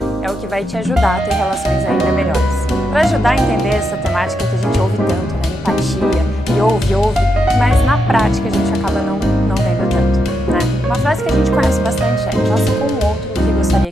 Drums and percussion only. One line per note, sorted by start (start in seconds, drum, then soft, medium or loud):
0.28 closed hi-hat soft
0.50 open hi-hat soft
0.62 high tom soft
0.73 high tom medium
0.85 high tom medium
0.96 kick medium
0.96 crash medium
1.31 kick soft
1.31 hi-hat pedal medium
1.31 ride medium
1.53 snare soft
1.53 ride soft
1.65 kick soft
1.65 ride medium
2.00 kick soft
2.00 ride medium
2.34 kick soft
2.34 hi-hat pedal medium
2.34 ride medium
2.69 kick soft
2.69 ride medium
3.03 kick soft
3.03 ride medium
3.37 kick soft
3.37 hi-hat pedal medium
3.37 ride medium
3.59 ride soft
3.72 kick soft
3.72 ride medium
4.06 kick soft
4.06 ride medium
4.40 kick soft
4.40 hi-hat pedal medium
4.40 ride medium
4.63 ride soft
4.74 kick soft
4.74 ride medium
5.09 kick soft
5.09 ride medium
5.44 kick soft
5.44 hi-hat pedal medium
5.44 ride medium
5.65 ride soft
5.78 kick soft
5.78 ride medium
6.12 kick soft
6.12 ride medium
6.46 kick soft
6.46 hi-hat pedal medium
6.46 ride medium
6.69 ride soft
6.82 kick soft
6.82 hi-hat pedal medium
6.82 ride medium
7.03 ride soft
7.16 kick soft
7.16 ride medium
7.50 kick soft
7.50 hi-hat pedal medium
7.50 ride medium
7.73 kick medium
7.73 crash medium
8.19 kick soft
8.19 ride medium
8.53 kick soft
8.53 hi-hat pedal medium
8.53 ride medium
8.75 ride soft
8.87 kick soft
8.87 ride medium
9.22 kick soft
9.22 ride medium
9.56 kick soft
9.56 hi-hat pedal soft
9.56 ride medium
9.91 kick soft
9.91 ride medium
10.25 kick soft
10.25 ride medium
10.60 kick soft
10.60 hi-hat pedal medium
10.60 ride medium
10.94 kick soft
10.94 ride medium
11.29 kick soft
11.29 ride medium
11.63 kick soft
11.63 hi-hat pedal medium
11.63 ride medium
11.85 ride soft
11.97 kick soft
11.97 ride medium
12.32 kick soft
12.32 ride medium
12.44 snare soft
12.55 snare soft
12.67 kick soft
12.67 hi-hat pedal medium
12.67 ride medium
12.89 ride soft
13.01 kick soft
13.01 ride medium
13.35 kick soft
13.35 ride medium
13.70 kick soft
13.70 hi-hat pedal medium
13.70 ride medium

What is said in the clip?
é o que vai te ajudar a ter relações ainda melhores. Para ajudar a entender essa temática que a gente ouve tanto, né? Empatia, e ouve, ouve, mas na prática a gente acaba não, não vendo tanto né? Uma frase que a gente conhece bastante é: faça com o outro o que gostaria